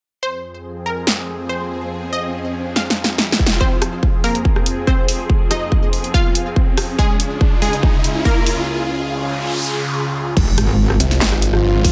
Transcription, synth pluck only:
0, 0, Header, 1, 2, 480
1, 0, Start_track
1, 0, Key_signature, -4, "minor"
1, 0, Tempo, 422535
1, 256, Time_signature, 4, 2, 24, 8
1, 13535, End_track
2, 0, Start_track
2, 0, Title_t, "Synth pluck"
2, 0, Program_c, 0, 84
2, 256, Note_on_c, 0, 72, 88
2, 885, Note_off_c, 0, 72, 0
2, 976, Note_on_c, 0, 70, 91
2, 1605, Note_off_c, 0, 70, 0
2, 1697, Note_on_c, 0, 72, 89
2, 2325, Note_off_c, 0, 72, 0
2, 2416, Note_on_c, 0, 75, 90
2, 3045, Note_off_c, 0, 75, 0
2, 3135, Note_on_c, 0, 77, 86
2, 4004, Note_off_c, 0, 77, 0
2, 4096, Note_on_c, 0, 60, 73
2, 4096, Note_on_c, 0, 72, 90
2, 4725, Note_off_c, 0, 60, 0
2, 4725, Note_off_c, 0, 72, 0
2, 4816, Note_on_c, 0, 58, 74
2, 4816, Note_on_c, 0, 70, 94
2, 5445, Note_off_c, 0, 58, 0
2, 5445, Note_off_c, 0, 70, 0
2, 5537, Note_on_c, 0, 60, 72
2, 5537, Note_on_c, 0, 72, 91
2, 6165, Note_off_c, 0, 72, 0
2, 6166, Note_off_c, 0, 60, 0
2, 6256, Note_on_c, 0, 63, 77
2, 6256, Note_on_c, 0, 75, 94
2, 6885, Note_off_c, 0, 63, 0
2, 6885, Note_off_c, 0, 75, 0
2, 6977, Note_on_c, 0, 65, 75
2, 6977, Note_on_c, 0, 77, 96
2, 7845, Note_off_c, 0, 65, 0
2, 7845, Note_off_c, 0, 77, 0
2, 7936, Note_on_c, 0, 68, 93
2, 7937, Note_on_c, 0, 56, 73
2, 8565, Note_off_c, 0, 56, 0
2, 8565, Note_off_c, 0, 68, 0
2, 8655, Note_on_c, 0, 56, 77
2, 8656, Note_on_c, 0, 68, 99
2, 9284, Note_off_c, 0, 56, 0
2, 9285, Note_off_c, 0, 68, 0
2, 9375, Note_on_c, 0, 58, 76
2, 9375, Note_on_c, 0, 70, 99
2, 9856, Note_off_c, 0, 58, 0
2, 9856, Note_off_c, 0, 70, 0
2, 13535, End_track
0, 0, End_of_file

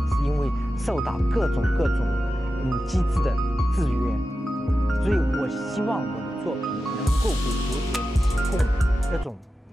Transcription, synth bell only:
0, 0, Header, 1, 2, 480
1, 0, Start_track
1, 0, Tempo, 434783
1, 126, Time_signature, 4, 2, 24, 8
1, 10201, End_track
2, 0, Start_track
2, 0, Title_t, "Synth bell"
2, 0, Program_c, 0, 98
2, 0, Note_on_c, 0, 85, 81
2, 115, Note_off_c, 0, 85, 0
2, 127, Note_on_c, 0, 85, 84
2, 1043, Note_off_c, 0, 85, 0
2, 1081, Note_on_c, 0, 87, 85
2, 1535, Note_off_c, 0, 87, 0
2, 1568, Note_on_c, 0, 89, 82
2, 1795, Note_off_c, 0, 89, 0
2, 1807, Note_on_c, 0, 90, 73
2, 2035, Note_off_c, 0, 90, 0
2, 2044, Note_on_c, 0, 89, 96
2, 2961, Note_off_c, 0, 89, 0
2, 3001, Note_on_c, 0, 87, 88
2, 3455, Note_off_c, 0, 87, 0
2, 3493, Note_on_c, 0, 85, 84
2, 3718, Note_off_c, 0, 85, 0
2, 3729, Note_on_c, 0, 87, 75
2, 3956, Note_off_c, 0, 87, 0
2, 3959, Note_on_c, 0, 85, 103
2, 4878, Note_off_c, 0, 85, 0
2, 4931, Note_on_c, 0, 87, 71
2, 5380, Note_off_c, 0, 87, 0
2, 5405, Note_on_c, 0, 89, 73
2, 5633, Note_off_c, 0, 89, 0
2, 5648, Note_on_c, 0, 90, 78
2, 5875, Note_off_c, 0, 90, 0
2, 5890, Note_on_c, 0, 89, 100
2, 7284, Note_off_c, 0, 89, 0
2, 7323, Note_on_c, 0, 87, 83
2, 7553, Note_off_c, 0, 87, 0
2, 7569, Note_on_c, 0, 85, 86
2, 7796, Note_off_c, 0, 85, 0
2, 7815, Note_on_c, 0, 85, 98
2, 8726, Note_off_c, 0, 85, 0
2, 8769, Note_on_c, 0, 87, 94
2, 9219, Note_off_c, 0, 87, 0
2, 9248, Note_on_c, 0, 89, 96
2, 9475, Note_off_c, 0, 89, 0
2, 9486, Note_on_c, 0, 90, 81
2, 9714, Note_off_c, 0, 90, 0
2, 9720, Note_on_c, 0, 89, 105
2, 10201, Note_off_c, 0, 89, 0
2, 10201, End_track
0, 0, End_of_file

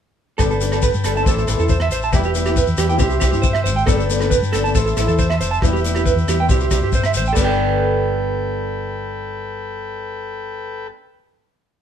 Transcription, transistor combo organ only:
0, 0, Header, 1, 2, 480
1, 0, Start_track
1, 0, Key_signature, 1, "major"
1, 0, Tempo, 435730
1, 422, Time_signature, 4, 2, 24, 8
1, 13015, End_track
2, 0, Start_track
2, 0, Title_t, "Transistor combo organ"
2, 0, Program_c, 0, 18
2, 436, Note_on_c, 0, 79, 56
2, 440, Note_on_c, 0, 71, 61
2, 440, Note_on_c, 0, 81, 66
2, 1356, Note_on_c, 0, 76, 57
2, 1367, Note_on_c, 0, 72, 61
2, 1379, Note_off_c, 0, 79, 0
2, 1381, Note_off_c, 0, 71, 0
2, 2326, Note_off_c, 0, 72, 0
2, 2328, Note_on_c, 0, 71, 64
2, 2333, Note_off_c, 0, 81, 0
2, 2334, Note_on_c, 0, 79, 73
2, 3272, Note_off_c, 0, 76, 0
2, 3288, Note_off_c, 0, 71, 0
2, 3291, Note_off_c, 0, 79, 0
2, 3316, Note_on_c, 0, 79, 78
2, 3317, Note_on_c, 0, 76, 59
2, 3319, Note_on_c, 0, 72, 59
2, 4264, Note_off_c, 0, 76, 0
2, 4265, Note_off_c, 0, 72, 0
2, 4267, Note_on_c, 0, 81, 74
2, 4268, Note_on_c, 0, 71, 62
2, 5217, Note_off_c, 0, 79, 0
2, 5221, Note_off_c, 0, 71, 0
2, 5221, Note_off_c, 0, 81, 0
2, 5233, Note_on_c, 0, 76, 55
2, 5247, Note_on_c, 0, 81, 69
2, 5255, Note_on_c, 0, 72, 67
2, 6171, Note_on_c, 0, 71, 65
2, 6191, Note_on_c, 0, 79, 74
2, 6192, Note_off_c, 0, 81, 0
2, 6196, Note_off_c, 0, 72, 0
2, 7135, Note_off_c, 0, 71, 0
2, 7143, Note_on_c, 0, 72, 65
2, 8082, Note_off_c, 0, 79, 0
2, 8088, Note_off_c, 0, 76, 0
2, 8093, Note_on_c, 0, 71, 57
2, 8096, Note_on_c, 0, 79, 70
2, 8100, Note_off_c, 0, 72, 0
2, 8103, Note_on_c, 0, 69, 63
2, 11974, Note_off_c, 0, 71, 0
2, 11976, Note_off_c, 0, 79, 0
2, 11984, Note_off_c, 0, 69, 0
2, 13015, End_track
0, 0, End_of_file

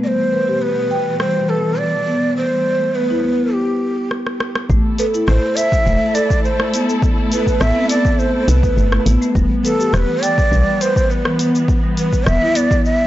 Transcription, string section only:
0, 0, Header, 1, 2, 480
1, 0, Start_track
1, 0, Key_signature, 0, "minor"
1, 0, Tempo, 582524
1, 29, Time_signature, 4, 2, 24, 8
1, 10764, End_track
2, 0, Start_track
2, 0, Title_t, "String section"
2, 0, Program_c, 0, 48
2, 29, Note_on_c, 0, 52, 78
2, 31, Note_on_c, 0, 47, 72
2, 1931, Note_off_c, 0, 47, 0
2, 1953, Note_on_c, 0, 57, 69
2, 2880, Note_off_c, 0, 52, 0
2, 2901, Note_off_c, 0, 57, 0
2, 3873, Note_on_c, 0, 64, 80
2, 3874, Note_on_c, 0, 69, 93
2, 3875, Note_on_c, 0, 57, 81
2, 7678, Note_off_c, 0, 64, 0
2, 7678, Note_off_c, 0, 69, 0
2, 7679, Note_off_c, 0, 57, 0
2, 7708, Note_on_c, 0, 52, 91
2, 7710, Note_on_c, 0, 59, 80
2, 10764, Note_off_c, 0, 52, 0
2, 10764, Note_off_c, 0, 59, 0
2, 10764, End_track
0, 0, End_of_file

